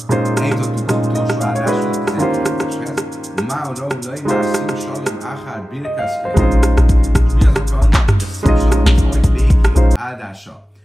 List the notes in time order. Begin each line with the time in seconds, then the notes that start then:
Already playing: G#3 C#4 D#4 F4 C5
0.09 A#2 G#3 C#4 D#4 F4 C5, shaker
0.25 shaker
0.37 cross-stick, shaker
0.51 cross-stick, shaker
0.63 shaker
0.77 shaker
0.88 A#2 G#3 C#4 D#4 F4 D#5, cross-stick, shaker
1.03 shaker
1.15 D#5, shaker
1.29 cross-stick, shaker
1.41 F5, shaker
1.55 C#5, shaker
1.66 G#3 D4 E4 F#4 B4, shaker
1.81 shaker
1.93 shaker
2.07 cross-stick, shaker
2.17 D#3 A#3 C#4 F4, shaker
2.21 G4 C5
2.34 shaker
2.45 cross-stick, shaker
2.60 cross-stick, shaker
2.72 shaker
2.86 shaker
2.97 cross-stick, shaker
3.12 shaker
3.24 shaker
3.38 cross-stick, shaker
3.50 shaker
3.64 shaker
3.76 shaker
3.90 cross-stick, shaker
4.02 shaker
4.16 shaker
4.25 G#3 D#4 F4, shaker
4.29 G4 C5
4.43 shaker
4.54 cross-stick, shaker
4.69 cross-stick, shaker
4.80 shaker
4.95 shaker
5.06 cross-stick, shaker
5.21 shaker
5.85 D#5
5.99 F5
6.25 C5
6.34 A#1 G#3 C4 D#4, kick, shaker
6.39 C#4 F4 C5
6.51 shaker
6.63 cross-stick, shaker
6.77 A#1, cross-stick, shaker
6.89 kick, shaker
7.04 shaker
7.15 A#1, kick, cross-stick, shaker
7.30 shaker
7.41 G#1, kick, shaker
7.56 cross-stick, shaker
7.67 shaker
7.82 G#1, shaker
7.94 kick, clap, shaker
8.08 cross-stick, mid tom, shaker
8.20 open hi-hat, shaker
8.34 shaker
8.43 A#1 G#3 C#4 D#4, kick, shaker
8.47 F4 D#5
8.60 shaker
8.72 cross-stick, shaker
8.86 A#1, cross-stick, snare, shaker
8.98 kick, shaker
9.12 shaker
9.24 A#1, kick, shaker
9.38 shaker
9.50 kick, shaker
9.64 cross-stick, shaker
9.75 A#1 G#3 C#4 D#4 F4 C5, shaker
9.91 shaker